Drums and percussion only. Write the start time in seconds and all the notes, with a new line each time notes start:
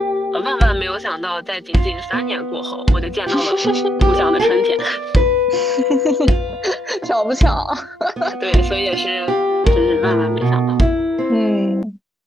0.61 kick
1.75 kick
2.88 kick
4.01 kick
5.15 kick
6.28 kick
7.41 kick
8.54 kick
9.67 kick
10.80 kick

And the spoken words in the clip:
万万没有想到，在仅仅三年过后，我就见到了故乡的春天。巧不巧？对，所以也是，真是万万没想到。嗯，